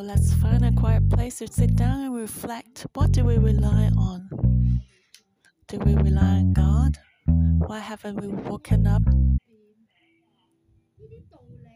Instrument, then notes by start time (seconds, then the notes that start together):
fingered electric bass
0.15 E1
0.51 B1
0.87 G1
1.58 A1
3.01 F#1
3.37 C2
3.72 A1
4.43 B1
5.86 D2
6.21 F#2
6.57 D2
7.28 E2
8.71 A1
9.07 C2